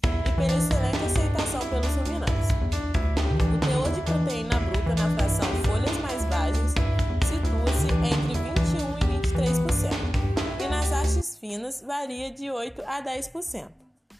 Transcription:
<<
  \new Staff \with { instrumentName = "Grand piano" } { \time 5/4 \key e \minor \tempo 4 = 134 e'4 d'8 e'8 g'8 d'4 e'8 d'4 | e'4 d'8 e'8 g'8 d'4 e'8 d'4 | e'4 d'8 e'8 g'8 d'4 e'8 d'4 | e'4 d'8 e'8 g'8 d'4 e'8 d'4 |
g'4 b8 d'4 g'8 e'8 fis'8 g'4 | }
  \new Staff \with { instrumentName = "Analog synth bass" } { \clef bass \time 5/4 \key e \minor e,8 r16 e8. g,8 r16 e,16 g,8 r8. d,8. d,8 | g,8. e,8 r16 d,8. e16 e8 d8 e,16 r16 e8 r8 | e,8 r16 e8. g,8 r16 e,16 g,8 r8. d,8. d,8 | g,8. e,8 r16 d,8. e16 e8 d8 e,16 r16 e8 r8 |
e,8 r16 e8. g,8 r16 e,16 g,8 r8. d,8. d,8 | }
  \new DrumStaff \with { instrumentName = "Drums" } \drummode { \time 5/4 <hh bd>8 <hh bd>8 hh8 <hh bd>8 <hh sn>8 <hh bd>8 <hh sn>8 hh8 <hh sn>8 hh8 | <hh bd>8 <hh bd>8 hh8 <hh bd>8 <hh sn>8 <hh bd>8 <hh sn>8 hh8 hh8 hh8 | <hh bd>8 <hh bd>8 hh8 <hh bd>8 <hh sn>8 <hh bd>8 <hh sn>8 hh8 hh8 hh8 | <hh bd>8 <hh bd>8 <hh bd sn>8 hh8 <hh sn>8 <hh bd>8 <hh sn>8 hh8 <hh bd>8 hh8 |
<hh bd>8 <hh bd>8 hh8 <hh bd>8 <hh sn>8 <hh bd sn>8 <hh sn>8 hh8 hh8 hh8 | }
>>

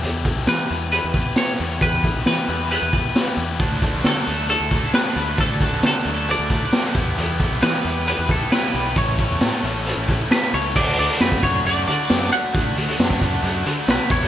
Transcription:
<<
  \new Staff \with { instrumentName = "Clean electric guitar" } { \time 4/4 \key d \major \tempo 4 = 134 r4 b'4 b'4 cis''4 | b'4 b'4 b'4. r8 | r4 a'4 a'4 b'4 | a'4 a'4 d''4. r8 |
r4 b'4 b'8 a'8 b'4 | cis''2. b'8 cis''8 | d''8 d''8 b'8 cis''8 d''8 d''4 fis''8~ | fis''4. r4. b'8 cis''8 | }
  \new Staff \with { instrumentName = "Overdriven electric guitar" } { \time 4/4 \key d \major <e b e' g'>8 <e b e' g'>8 <e b e' g'>8 <e b e' g'>8 <e b e' g'>8 <e b e' g'>8 <e b e' g'>8 <e b e' g'>8 | <e b e' g'>8 <e b e' g'>8 <e b e' g'>8 <e b e' g'>8 <e b e' g'>8 <e b e' g'>8 <e b e' g'>8 <e b e' g'>8 | <fis a d' a'>8 <fis a d' a'>8 <fis a d' a'>8 <fis a d' a'>8 <fis a d' a'>8 <fis a d' a'>8 <fis a d' a'>8 <fis a d' a'>8 | <fis a d' a'>8 <fis a d' a'>8 <fis a d' a'>8 <fis a d' a'>8 <fis a d' a'>8 <fis a d' a'>8 <fis a d' a'>8 <g b e' g'>8 |
<g b e' g'>8 <g b e' g'>8 <g b e' g'>8 <g b e' g'>8 <g b e' g'>8 <g b e' g'>8 <g b e' g'>8 <g b e' g'>8 | <cis' e' a'>8 <cis' e' a'>8 <cis' e' a'>8 <cis' e' a'>8 <cis' e' a'>8 <cis' e' a'>8 <cis' e' a'>8 <cis' e' a'>8 | <a d' fis'>8 <a d' fis'>8 <a d' fis'>8 <a d' fis'>8 <a d' fis'>8 <a d' fis'>8 <a d' fis'>8 <a d' fis'>8 | <a d' fis'>8 <a d' fis'>8 <a d' fis'>8 <a d' fis'>8 <a d' fis'>8 <a d' fis'>8 <a d' fis'>8 <g b e' g'>8 | }
  \new Staff \with { instrumentName = "Overdriven electric guitar" } { \time 4/4 \key d \major r1 | r1 | <a d' fis'>8 <a d' fis'>8 <a d' fis'>8 <a d' fis'>8 <a d' fis'>8 <a d' fis'>8 <a d' fis'>8 <a d' fis'>8 | <a d' fis'>8 <a d' fis'>8 <a d' fis'>8 <a d' fis'>8 <a d' fis'>8 <a d' fis'>8 <a d' fis'>8 <e b e' g'>8 |
<e b e' g'>8 <e b e' g'>8 <e b e' g'>8 <e b e' g'>8 <e b e' g'>8 <e b e' g'>8 <e b e' g'>8 <e b e' g'>8 | <e a cis' a'>8 <e a cis' a'>8 <e a cis' a'>8 <e a cis' a'>8 <e a cis' a'>8 <e a cis' a'>8 <e a cis' a'>8 <e a cis' a'>8 | <fis a d'>8 <fis a d'>8 <fis a d'>8 <fis a d'>8 <fis a d'>8 <fis a d'>8 <fis a d'>8 <fis a d'>8 | <fis a d'>8 <fis a d'>8 <fis a d'>8 <fis a d'>8 <fis a d'>8 <fis a d'>8 <fis a d'>8 <g b e'>8 | }
  \new Staff \with { instrumentName = "Picked electric bass" } { \clef bass \time 4/4 \key d \major e,8. b,,16 e16 r16 e,8. e,8 r8. e,8 | e,8. b,,16 e16 r16 e,8. e,8 r8. e,8 | d,8. a,,16 d16 r16 d,8. d,8 r8. d,8 | d,8. a,,16 d16 r16 d,8. d,8 r8. e,8 |
e,8. b,,16 e16 r16 e,8. e,8 r8. b,,8 | a,,8. e,16 a,16 r16 a,,8. a,,8 r8. cis,8 | d,8 d,16 r16 fis,4 fis,8 d16 r16 fis,8 r8 | d,8 d,16 r16 fis,4 fis,8 d16 r16 b,,16 r16 e,8 | }
  \new DrumStaff \with { instrumentName = "Drums" } \drummode { \time 4/4 hh8 <hh bd>8 <hh sn>8 hh8 hh8 <hh bd>8 <hh sn>8 hh8 | <hh bd>8 <hh bd>8 <hh sn>8 hh8 hh8 <hh bd>8 <hh sn>8 hh8 | <hh bd>8 <hh bd>8 <hh sn>8 hh8 hh8 <hh bd>8 <hh sn>8 hh8 | <hh bd>8 <hh bd>8 <hh sn>8 hh8 hh8 <hh bd>8 <hh sn>8 <hh bd>8 |
hh8 <hh bd>8 <hh sn>8 hh8 hh8 <hh bd>8 <hh sn>8 hh8 | <hh bd>8 <hh bd>8 <hh sn>8 hh8 hh8 <hh bd>8 <hh sn>8 hh8 | <cymc bd>8 hh16 hh16 <hh sn>16 bd16 <hh bd>8 hh8 hh8 <hh sn>8 hh8 | <hh bd>8 hh16 hh16 <hh sn>16 bd16 <hh bd>8 hh8 hh8 <hh sn>8 <hh bd>16 hh16 | }
>>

